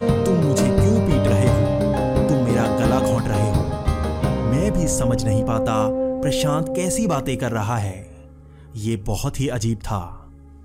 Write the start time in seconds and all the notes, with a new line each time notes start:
Already playing: A#3
0.06 G2 C3 G3 A#3 D#4 A#4 C5 D#5, pandeiro
0.25 A#4 C5 D#5, pandeiro
0.40 G3, muted cavaquinho stroke, pandeiro
0.56 G3 A#3 D#4 A#4 C5 D#5, pandeiro
0.77 G2, pandeiro
0.94 A#4 C5 D#5, pandeiro
1.09 G2 D4 D#4 A#4 C5 D#5, pandeiro
1.25 G#3 G4 A#4 C5 D#5, pandeiro
1.45 C2 C3 G4 C5 D#5 G#5, pandeiro
1.63 C5 D#5 G#5, pandeiro
1.78 G#3 D#4 G4, muted cavaquinho stroke, pandeiro
1.94 C4 C5 D#5 G#5, pandeiro
2.15 D#2 C3 G#3 D#4 G4, pandeiro
2.31 C5 D#5 G#5, pandeiro
2.46 G#3 C4 D#4 G4 C5 D#5 G#5, pandeiro
2.63 C5 D#5 G#5, pandeiro
2.82 D#2 C3 G#3 D#4 G4 C5 D#5 G#5, pandeiro
3.01 C5 D#5 G#5, pandeiro
3.16 muted cavaquinho stroke, pandeiro
3.33 G#3 D#4 C5 D#5 G#5, pandeiro
3.53 D#2 C3, pandeiro
3.70 C5 D#5 G#5, pandeiro
3.85 D#2 G4 C5 D#5 G#5, pandeiro
4.03 A#3 D#4 G4 C5 D#5 G#5, pandeiro
4.18 C3 C4 D#4
4.22 C2 G3 A#4 C5 D#5, pandeiro
4.28 A#3
4.33 D#4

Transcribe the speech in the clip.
तुम मुझे क्यों पीट रहे हो? तुम मेरा गला घोंट रहे हो? मैं भी समझ नहीं पाता प्रशांत कैसी बातें कर रहा है। ये बहुत ही अजीब था।